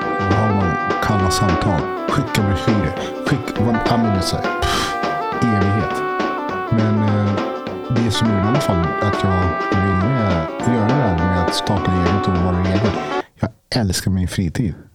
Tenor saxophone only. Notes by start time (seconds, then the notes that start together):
Already playing: G4
0.50 A4
0.62 G4
1.09 F#4
1.68 D4
1.80 F#4
1.98 E4
2.09 E4
2.27 D4
2.40 C4
3.74 D4
4.04 E4
4.45 F4
4.63 G4
5.21 A4
5.33 G4
5.80 F#4
6.39 D4
6.51 F#4
6.68 E4
6.79 E4
6.97 D4
7.09 C4
8.14 D4
8.25 E4
8.43 F#4
8.55 E4
8.83 G4
9.13 F#4
9.30 G4
10.02 E4
10.49 C#4
10.61 D4
11.19 D4
11.77 F#4
13.11 D4